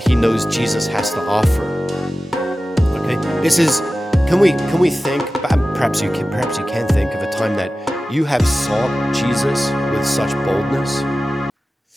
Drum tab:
CC |---------|---------|---------|---------|
RD |x--x--x--|x--x--x--|x--x--x--|x--x--x--|
HH |---------|---------|---------|---------|
SD |------o--|------o--|------o--|------ooo|
BD |o--------|o--------|o--------|o--------|

CC |---------|---------|x--------|---------|
RD |---------|---------|---------|---------|
HH |x--x--x--|x--x--x--|---------|---------|
SD |------o--|------o--|---------|---------|
BD |o--------|o--------|o--------|---------|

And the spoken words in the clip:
he knows Jesus has to offer. Okay? This is can we, can we think, perhaps you, can, perhaps you can think of a time that you have sought Jesus with such boldness?